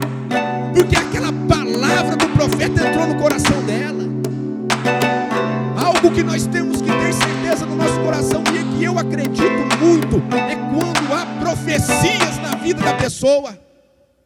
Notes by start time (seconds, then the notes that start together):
Already playing: C3 A3
0.02 D4 F#4, high bongo
0.31 B3 B4 D5
0.35 F#5 A5
0.80 high bongo
0.96 clap
1.74 high bongo
1.88 B3 B4 D5 F#5 A5
2.21 clap
2.52 high bongo
2.80 B3 B4 D5
2.85 F#5 A5
3.30 high bongo
3.46 clap
4.24 high bongo
4.71 clap
4.85 B3 B4 D5 F#5 A5
5.00 B3 B4 D5 F#5 A5, high bongo
5.31 A3 C4 E4 G4
5.35 B4 C5
5.81 high bongo
5.96 clap
6.74 high bongo
6.89 A3 E4 G4 B4 C5
7.22 clap
7.52 high bongo
7.81 A3 E4 G4
7.86 B4 C5
8.31 high bongo
8.47 clap
9.25 high bongo
9.39 A3 E4 G4 B4 C5
9.72 clap
10.02 D4 F#5, high bongo
10.31 B3 B4
10.36 F#5 A5
10.81 high bongo
10.96 clap
11.75 high bongo
11.88 B3 B4 D5 F#5 A5
12.21 clap
12.52 high bongo
12.81 A2 G3 B3 G4 A4
12.85 B4 F#5
13.00 clap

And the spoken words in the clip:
porque aquela palavra do profeta entrou no coração dela. Algo que nós temos que ter certeza no nosso coração e que eu acredito muito é quando há profecias na vida da pessoa,